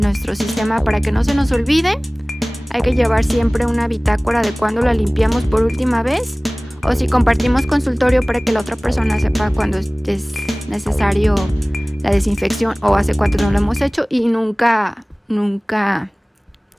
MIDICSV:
0, 0, Header, 1, 3, 480
1, 0, Start_track
1, 0, Tempo, 504202
1, 743, Time_signature, 4, 2, 24, 8
1, 13275, End_track
2, 0, Start_track
2, 0, Title_t, "Acid bass"
2, 0, Program_c, 0, 38
2, 0, Note_on_c, 0, 38, 83
2, 719, Note_off_c, 0, 38, 0
2, 743, Note_on_c, 0, 38, 81
2, 2639, Note_off_c, 0, 38, 0
2, 2663, Note_on_c, 0, 38, 86
2, 4559, Note_off_c, 0, 38, 0
2, 4582, Note_on_c, 0, 38, 85
2, 6479, Note_off_c, 0, 38, 0
2, 6503, Note_on_c, 0, 38, 81
2, 8399, Note_off_c, 0, 38, 0
2, 8423, Note_on_c, 0, 38, 83
2, 10319, Note_off_c, 0, 38, 0
2, 10343, Note_on_c, 0, 38, 81
2, 12239, Note_off_c, 0, 38, 0
2, 12263, Note_on_c, 0, 38, 83
2, 13223, Note_off_c, 0, 38, 0
2, 13275, End_track
3, 0, Start_track
3, 0, Title_t, "Drums"
3, 22, Note_on_c, 9, 42, 88
3, 23, Note_on_c, 9, 36, 104
3, 118, Note_off_c, 9, 36, 0
3, 118, Note_off_c, 9, 42, 0
3, 143, Note_on_c, 9, 42, 55
3, 143, Note_on_c, 9, 75, 53
3, 238, Note_off_c, 9, 42, 0
3, 238, Note_off_c, 9, 75, 0
3, 263, Note_on_c, 9, 42, 52
3, 358, Note_off_c, 9, 42, 0
3, 383, Note_on_c, 9, 38, 105
3, 383, Note_on_c, 9, 42, 26
3, 463, Note_off_c, 9, 38, 0
3, 463, Note_on_c, 9, 38, 86
3, 478, Note_off_c, 9, 42, 0
3, 503, Note_on_c, 9, 42, 94
3, 543, Note_off_c, 9, 38, 0
3, 543, Note_on_c, 9, 38, 79
3, 598, Note_off_c, 9, 42, 0
3, 622, Note_on_c, 9, 42, 55
3, 638, Note_off_c, 9, 38, 0
3, 718, Note_off_c, 9, 42, 0
3, 743, Note_on_c, 9, 36, 85
3, 743, Note_on_c, 9, 42, 56
3, 838, Note_off_c, 9, 36, 0
3, 838, Note_off_c, 9, 42, 0
3, 863, Note_on_c, 9, 42, 27
3, 863, Note_on_c, 9, 75, 74
3, 958, Note_off_c, 9, 42, 0
3, 958, Note_off_c, 9, 75, 0
3, 983, Note_on_c, 9, 42, 100
3, 1078, Note_off_c, 9, 42, 0
3, 1103, Note_on_c, 9, 36, 120
3, 1198, Note_off_c, 9, 36, 0
3, 1223, Note_on_c, 9, 38, 118
3, 1223, Note_on_c, 9, 42, 52
3, 1318, Note_off_c, 9, 38, 0
3, 1318, Note_off_c, 9, 42, 0
3, 1343, Note_on_c, 9, 36, 103
3, 1343, Note_on_c, 9, 42, 26
3, 1438, Note_off_c, 9, 36, 0
3, 1438, Note_off_c, 9, 42, 0
3, 1462, Note_on_c, 9, 42, 89
3, 1462, Note_on_c, 9, 75, 53
3, 1558, Note_off_c, 9, 42, 0
3, 1558, Note_off_c, 9, 75, 0
3, 1583, Note_on_c, 9, 42, 53
3, 1678, Note_off_c, 9, 42, 0
3, 1702, Note_on_c, 9, 42, 53
3, 1798, Note_off_c, 9, 42, 0
3, 1942, Note_on_c, 9, 42, 90
3, 2038, Note_off_c, 9, 42, 0
3, 2183, Note_on_c, 9, 42, 53
3, 2183, Note_on_c, 9, 75, 78
3, 2278, Note_off_c, 9, 42, 0
3, 2278, Note_off_c, 9, 75, 0
3, 2303, Note_on_c, 9, 38, 116
3, 2303, Note_on_c, 9, 42, 27
3, 2398, Note_off_c, 9, 38, 0
3, 2398, Note_off_c, 9, 42, 0
3, 2422, Note_on_c, 9, 42, 100
3, 2517, Note_off_c, 9, 42, 0
3, 2542, Note_on_c, 9, 42, 54
3, 2637, Note_off_c, 9, 42, 0
3, 2662, Note_on_c, 9, 36, 91
3, 2662, Note_on_c, 9, 42, 54
3, 2758, Note_off_c, 9, 36, 0
3, 2758, Note_off_c, 9, 42, 0
3, 2782, Note_on_c, 9, 42, 25
3, 2782, Note_on_c, 9, 75, 45
3, 2842, Note_off_c, 9, 75, 0
3, 2842, Note_on_c, 9, 75, 38
3, 2878, Note_off_c, 9, 42, 0
3, 2902, Note_off_c, 9, 75, 0
3, 2902, Note_on_c, 9, 42, 94
3, 2902, Note_on_c, 9, 75, 32
3, 2963, Note_off_c, 9, 75, 0
3, 2963, Note_on_c, 9, 75, 27
3, 2998, Note_off_c, 9, 42, 0
3, 3023, Note_on_c, 9, 36, 124
3, 3023, Note_on_c, 9, 42, 52
3, 3058, Note_off_c, 9, 75, 0
3, 3118, Note_off_c, 9, 36, 0
3, 3118, Note_off_c, 9, 42, 0
3, 3143, Note_on_c, 9, 38, 118
3, 3143, Note_on_c, 9, 42, 52
3, 3238, Note_off_c, 9, 38, 0
3, 3238, Note_off_c, 9, 42, 0
3, 3263, Note_on_c, 9, 36, 108
3, 3263, Note_on_c, 9, 42, 26
3, 3358, Note_off_c, 9, 36, 0
3, 3358, Note_off_c, 9, 42, 0
3, 3382, Note_on_c, 9, 42, 85
3, 3442, Note_off_c, 9, 42, 0
3, 3442, Note_on_c, 9, 42, 71
3, 3503, Note_off_c, 9, 42, 0
3, 3503, Note_on_c, 9, 42, 63
3, 3562, Note_off_c, 9, 42, 0
3, 3562, Note_on_c, 9, 42, 49
3, 3623, Note_off_c, 9, 42, 0
3, 3623, Note_on_c, 9, 42, 50
3, 3718, Note_off_c, 9, 42, 0
3, 3743, Note_on_c, 9, 42, 25
3, 3838, Note_off_c, 9, 42, 0
3, 3863, Note_on_c, 9, 36, 115
3, 3863, Note_on_c, 9, 42, 94
3, 3958, Note_off_c, 9, 36, 0
3, 3958, Note_off_c, 9, 42, 0
3, 3983, Note_on_c, 9, 42, 50
3, 4063, Note_off_c, 9, 42, 0
3, 4063, Note_on_c, 9, 42, 39
3, 4103, Note_off_c, 9, 42, 0
3, 4103, Note_on_c, 9, 42, 52
3, 4103, Note_on_c, 9, 75, 47
3, 4143, Note_off_c, 9, 42, 0
3, 4143, Note_on_c, 9, 42, 33
3, 4198, Note_off_c, 9, 75, 0
3, 4223, Note_off_c, 9, 42, 0
3, 4223, Note_on_c, 9, 38, 122
3, 4223, Note_on_c, 9, 42, 24
3, 4318, Note_off_c, 9, 38, 0
3, 4318, Note_off_c, 9, 42, 0
3, 4343, Note_on_c, 9, 42, 94
3, 4438, Note_off_c, 9, 42, 0
3, 4462, Note_on_c, 9, 42, 52
3, 4558, Note_off_c, 9, 42, 0
3, 4582, Note_on_c, 9, 36, 85
3, 4583, Note_on_c, 9, 42, 52
3, 4678, Note_off_c, 9, 36, 0
3, 4678, Note_off_c, 9, 42, 0
3, 4703, Note_on_c, 9, 42, 24
3, 4798, Note_off_c, 9, 42, 0
3, 4823, Note_on_c, 9, 42, 89
3, 4918, Note_off_c, 9, 42, 0
3, 4942, Note_on_c, 9, 36, 120
3, 4943, Note_on_c, 9, 42, 23
3, 4973, Note_off_c, 9, 42, 0
3, 4973, Note_on_c, 9, 42, 29
3, 5003, Note_off_c, 9, 42, 0
3, 5003, Note_on_c, 9, 42, 34
3, 5033, Note_off_c, 9, 42, 0
3, 5033, Note_on_c, 9, 42, 42
3, 5038, Note_off_c, 9, 36, 0
3, 5063, Note_off_c, 9, 42, 0
3, 5063, Note_on_c, 9, 38, 111
3, 5063, Note_on_c, 9, 42, 51
3, 5158, Note_off_c, 9, 38, 0
3, 5158, Note_off_c, 9, 42, 0
3, 5182, Note_on_c, 9, 36, 104
3, 5183, Note_on_c, 9, 42, 24
3, 5278, Note_off_c, 9, 36, 0
3, 5278, Note_off_c, 9, 42, 0
3, 5303, Note_on_c, 9, 42, 85
3, 5398, Note_off_c, 9, 42, 0
3, 5423, Note_on_c, 9, 42, 23
3, 5423, Note_on_c, 9, 75, 49
3, 5463, Note_off_c, 9, 42, 0
3, 5463, Note_on_c, 9, 42, 28
3, 5503, Note_off_c, 9, 42, 0
3, 5503, Note_on_c, 9, 42, 31
3, 5518, Note_off_c, 9, 75, 0
3, 5543, Note_off_c, 9, 42, 0
3, 5543, Note_on_c, 9, 42, 49
3, 5583, Note_off_c, 9, 42, 0
3, 5583, Note_on_c, 9, 42, 38
3, 5623, Note_off_c, 9, 42, 0
3, 5623, Note_on_c, 9, 42, 42
3, 5663, Note_off_c, 9, 42, 0
3, 5663, Note_on_c, 9, 42, 25
3, 5758, Note_off_c, 9, 42, 0
3, 5783, Note_on_c, 9, 42, 36
3, 5813, Note_off_c, 9, 42, 0
3, 5813, Note_on_c, 9, 42, 43
3, 5843, Note_off_c, 9, 42, 0
3, 5843, Note_on_c, 9, 42, 48
3, 5873, Note_off_c, 9, 42, 0
3, 5873, Note_on_c, 9, 42, 55
3, 5903, Note_off_c, 9, 42, 0
3, 5903, Note_on_c, 9, 42, 62
3, 5933, Note_off_c, 9, 42, 0
3, 5933, Note_on_c, 9, 42, 70
3, 5963, Note_off_c, 9, 42, 0
3, 5963, Note_on_c, 9, 42, 74
3, 5983, Note_off_c, 9, 42, 0
3, 5983, Note_on_c, 9, 42, 38
3, 5993, Note_off_c, 9, 42, 0
3, 5993, Note_on_c, 9, 42, 75
3, 6023, Note_off_c, 9, 42, 0
3, 6023, Note_on_c, 9, 42, 51
3, 6063, Note_off_c, 9, 42, 0
3, 6063, Note_on_c, 9, 42, 30
3, 6143, Note_off_c, 9, 42, 0
3, 6143, Note_on_c, 9, 38, 114
3, 6143, Note_on_c, 9, 42, 25
3, 6238, Note_off_c, 9, 38, 0
3, 6238, Note_off_c, 9, 42, 0
3, 6263, Note_on_c, 9, 42, 96
3, 6358, Note_off_c, 9, 42, 0
3, 6383, Note_on_c, 9, 42, 52
3, 6478, Note_off_c, 9, 42, 0
3, 6502, Note_on_c, 9, 36, 84
3, 6503, Note_on_c, 9, 42, 51
3, 6503, Note_on_c, 9, 75, 53
3, 6598, Note_off_c, 9, 36, 0
3, 6598, Note_off_c, 9, 42, 0
3, 6598, Note_off_c, 9, 75, 0
3, 6623, Note_on_c, 9, 42, 24
3, 6718, Note_off_c, 9, 42, 0
3, 6743, Note_on_c, 9, 42, 90
3, 6838, Note_off_c, 9, 42, 0
3, 6863, Note_on_c, 9, 36, 119
3, 6863, Note_on_c, 9, 42, 48
3, 6958, Note_off_c, 9, 36, 0
3, 6958, Note_off_c, 9, 42, 0
3, 6983, Note_on_c, 9, 42, 50
3, 7043, Note_on_c, 9, 38, 110
3, 7078, Note_off_c, 9, 42, 0
3, 7103, Note_on_c, 9, 36, 98
3, 7103, Note_on_c, 9, 42, 23
3, 7138, Note_off_c, 9, 38, 0
3, 7198, Note_off_c, 9, 36, 0
3, 7198, Note_off_c, 9, 42, 0
3, 7223, Note_on_c, 9, 42, 84
3, 7223, Note_on_c, 9, 75, 73
3, 7318, Note_off_c, 9, 42, 0
3, 7318, Note_off_c, 9, 75, 0
3, 7343, Note_on_c, 9, 42, 51
3, 7438, Note_off_c, 9, 42, 0
3, 7463, Note_on_c, 9, 42, 48
3, 7558, Note_off_c, 9, 42, 0
3, 7583, Note_on_c, 9, 42, 23
3, 7678, Note_off_c, 9, 42, 0
3, 7703, Note_on_c, 9, 36, 101
3, 7703, Note_on_c, 9, 42, 79
3, 7798, Note_off_c, 9, 36, 0
3, 7798, Note_off_c, 9, 42, 0
3, 7823, Note_on_c, 9, 42, 49
3, 7823, Note_on_c, 9, 75, 47
3, 7903, Note_off_c, 9, 75, 0
3, 7903, Note_on_c, 9, 75, 37
3, 7918, Note_off_c, 9, 42, 0
3, 7943, Note_on_c, 9, 42, 48
3, 7983, Note_off_c, 9, 75, 0
3, 7983, Note_on_c, 9, 75, 31
3, 8038, Note_off_c, 9, 42, 0
3, 8063, Note_on_c, 9, 38, 113
3, 8063, Note_on_c, 9, 42, 23
3, 8078, Note_off_c, 9, 75, 0
3, 8158, Note_off_c, 9, 38, 0
3, 8158, Note_off_c, 9, 42, 0
3, 8183, Note_on_c, 9, 42, 89
3, 8243, Note_off_c, 9, 42, 0
3, 8243, Note_on_c, 9, 42, 69
3, 8303, Note_off_c, 9, 42, 0
3, 8303, Note_on_c, 9, 42, 53
3, 8363, Note_off_c, 9, 42, 0
3, 8363, Note_on_c, 9, 42, 47
3, 8423, Note_off_c, 9, 42, 0
3, 8423, Note_on_c, 9, 36, 83
3, 8423, Note_on_c, 9, 42, 53
3, 8518, Note_off_c, 9, 36, 0
3, 8518, Note_off_c, 9, 42, 0
3, 8543, Note_on_c, 9, 42, 11
3, 8543, Note_on_c, 9, 75, 33
3, 8583, Note_off_c, 9, 75, 0
3, 8583, Note_on_c, 9, 75, 39
3, 8603, Note_off_c, 9, 42, 0
3, 8603, Note_on_c, 9, 42, 14
3, 8623, Note_off_c, 9, 75, 0
3, 8623, Note_on_c, 9, 75, 46
3, 8663, Note_off_c, 9, 42, 0
3, 8663, Note_off_c, 9, 75, 0
3, 8663, Note_on_c, 9, 42, 90
3, 8663, Note_on_c, 9, 75, 56
3, 8703, Note_off_c, 9, 75, 0
3, 8703, Note_on_c, 9, 75, 63
3, 8743, Note_off_c, 9, 75, 0
3, 8743, Note_on_c, 9, 75, 67
3, 8758, Note_off_c, 9, 42, 0
3, 8783, Note_on_c, 9, 36, 119
3, 8838, Note_off_c, 9, 75, 0
3, 8878, Note_off_c, 9, 36, 0
3, 8903, Note_on_c, 9, 38, 116
3, 8903, Note_on_c, 9, 42, 48
3, 8998, Note_off_c, 9, 38, 0
3, 8998, Note_off_c, 9, 42, 0
3, 9023, Note_on_c, 9, 36, 98
3, 9083, Note_on_c, 9, 42, 25
3, 9118, Note_off_c, 9, 36, 0
3, 9143, Note_off_c, 9, 42, 0
3, 9143, Note_on_c, 9, 42, 84
3, 9143, Note_on_c, 9, 75, 52
3, 9238, Note_off_c, 9, 42, 0
3, 9238, Note_off_c, 9, 75, 0
3, 9263, Note_on_c, 9, 42, 50
3, 9358, Note_off_c, 9, 42, 0
3, 9383, Note_on_c, 9, 42, 46
3, 9478, Note_off_c, 9, 42, 0
3, 9503, Note_on_c, 9, 42, 11
3, 9583, Note_off_c, 9, 42, 0
3, 9583, Note_on_c, 9, 42, 15
3, 9663, Note_off_c, 9, 42, 0
3, 9663, Note_on_c, 9, 42, 18
3, 9758, Note_off_c, 9, 42, 0
3, 9803, Note_on_c, 9, 42, 49
3, 9863, Note_off_c, 9, 42, 0
3, 9863, Note_on_c, 9, 42, 49
3, 9863, Note_on_c, 9, 75, 75
3, 9893, Note_off_c, 9, 75, 0
3, 9893, Note_on_c, 9, 75, 57
3, 9952, Note_off_c, 9, 75, 0
3, 9952, Note_on_c, 9, 75, 39
3, 9958, Note_off_c, 9, 42, 0
3, 9983, Note_off_c, 9, 75, 0
3, 9983, Note_on_c, 9, 38, 103
3, 9983, Note_on_c, 9, 42, 24
3, 9983, Note_on_c, 9, 75, 33
3, 10043, Note_off_c, 9, 75, 0
3, 10043, Note_on_c, 9, 75, 22
3, 10073, Note_off_c, 9, 75, 0
3, 10073, Note_on_c, 9, 75, 17
3, 10078, Note_off_c, 9, 38, 0
3, 10078, Note_off_c, 9, 42, 0
3, 10103, Note_on_c, 9, 42, 86
3, 10168, Note_off_c, 9, 75, 0
3, 10198, Note_off_c, 9, 42, 0
3, 10223, Note_on_c, 9, 42, 49
3, 10318, Note_off_c, 9, 42, 0
3, 10343, Note_on_c, 9, 36, 78
3, 10343, Note_on_c, 9, 42, 53
3, 10438, Note_off_c, 9, 36, 0
3, 10438, Note_off_c, 9, 42, 0
3, 10463, Note_on_c, 9, 42, 24
3, 10463, Note_on_c, 9, 75, 52
3, 10558, Note_off_c, 9, 42, 0
3, 10558, Note_off_c, 9, 75, 0
3, 10583, Note_on_c, 9, 42, 95
3, 10678, Note_off_c, 9, 42, 0
3, 10703, Note_on_c, 9, 36, 114
3, 10703, Note_on_c, 9, 42, 51
3, 10798, Note_off_c, 9, 36, 0
3, 10798, Note_off_c, 9, 42, 0
3, 10823, Note_on_c, 9, 38, 104
3, 10823, Note_on_c, 9, 42, 53
3, 10918, Note_off_c, 9, 38, 0
3, 10918, Note_off_c, 9, 42, 0
3, 10943, Note_on_c, 9, 36, 101
3, 10943, Note_on_c, 9, 42, 26
3, 11038, Note_off_c, 9, 36, 0
3, 11038, Note_off_c, 9, 42, 0
3, 11063, Note_on_c, 9, 42, 87
3, 11158, Note_off_c, 9, 42, 0
3, 11183, Note_on_c, 9, 42, 52
3, 11183, Note_on_c, 9, 75, 81
3, 11278, Note_off_c, 9, 42, 0
3, 11278, Note_off_c, 9, 75, 0
3, 11303, Note_on_c, 9, 42, 49
3, 11398, Note_off_c, 9, 42, 0
3, 11423, Note_on_c, 9, 42, 25
3, 11518, Note_off_c, 9, 42, 0
3, 11543, Note_on_c, 9, 36, 105
3, 11543, Note_on_c, 9, 42, 88
3, 11638, Note_off_c, 9, 36, 0
3, 11638, Note_off_c, 9, 42, 0
3, 11663, Note_on_c, 9, 42, 23
3, 11693, Note_off_c, 9, 42, 0
3, 11693, Note_on_c, 9, 42, 28
3, 11723, Note_off_c, 9, 42, 0
3, 11723, Note_on_c, 9, 42, 36
3, 11753, Note_off_c, 9, 42, 0
3, 11753, Note_on_c, 9, 42, 43
3, 11783, Note_off_c, 9, 42, 0
3, 11783, Note_on_c, 9, 42, 49
3, 11783, Note_on_c, 9, 75, 49
3, 11878, Note_off_c, 9, 42, 0
3, 11878, Note_off_c, 9, 75, 0
3, 11902, Note_on_c, 9, 38, 113
3, 11902, Note_on_c, 9, 42, 25
3, 11998, Note_off_c, 9, 38, 0
3, 11998, Note_off_c, 9, 42, 0
3, 12143, Note_on_c, 9, 42, 53
3, 12238, Note_off_c, 9, 42, 0
3, 12263, Note_on_c, 9, 36, 82
3, 12263, Note_on_c, 9, 42, 55
3, 12358, Note_off_c, 9, 36, 0
3, 12358, Note_off_c, 9, 42, 0
3, 12383, Note_on_c, 9, 42, 25
3, 12478, Note_off_c, 9, 42, 0
3, 12503, Note_on_c, 9, 42, 94
3, 12598, Note_off_c, 9, 42, 0
3, 12623, Note_on_c, 9, 36, 121
3, 12623, Note_on_c, 9, 42, 52
3, 12623, Note_on_c, 9, 75, 85
3, 12683, Note_off_c, 9, 42, 0
3, 12683, Note_on_c, 9, 42, 43
3, 12718, Note_off_c, 9, 36, 0
3, 12718, Note_off_c, 9, 75, 0
3, 12743, Note_off_c, 9, 42, 0
3, 12743, Note_on_c, 9, 38, 112
3, 12743, Note_on_c, 9, 42, 52
3, 12803, Note_off_c, 9, 42, 0
3, 12803, Note_on_c, 9, 42, 26
3, 12838, Note_off_c, 9, 38, 0
3, 12863, Note_on_c, 9, 36, 104
3, 12898, Note_off_c, 9, 42, 0
3, 12923, Note_on_c, 9, 42, 90
3, 12958, Note_off_c, 9, 36, 0
3, 13018, Note_off_c, 9, 42, 0
3, 13103, Note_on_c, 9, 42, 54
3, 13103, Note_on_c, 9, 75, 57
3, 13198, Note_off_c, 9, 42, 0
3, 13198, Note_off_c, 9, 75, 0
3, 13275, End_track
0, 0, End_of_file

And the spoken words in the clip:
nuestro sistema para que no se nos olvide hay que llevar siempre una bitácora de cuándo la limpiamos por última vez o si compartimos consultorio para que la otra persona sepa cuándo es necesario la desinfección o hace cuánto no lo hemos hecho y nunca, nunca